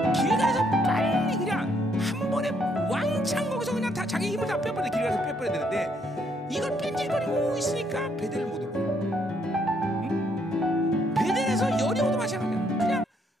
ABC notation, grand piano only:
X:1
M:4/4
L:1/16
Q:1/4=110
K:D
V:1 name="Grand piano"
f g a _b a g f e f4 z4 | c d2 f e2 d c d6 z2 | c d2 f e f f2 d e e4 z2 | c d2 f e2 d c d6 z2 |
c d2 f3 g a g6 f2- | f2 a g2 f e2 d6 =f2 |]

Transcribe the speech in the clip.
길갈에서 빨리 그냥 한 번에 왕창 거기서 그냥 다 자기 힘을 다 빼버려. 길갈에서 빼버려야 되는데 이걸 뺀질거리고 있으니까 베델을 못 올라. 응? 베델에서 여리고도 마찬가지야. 그냥,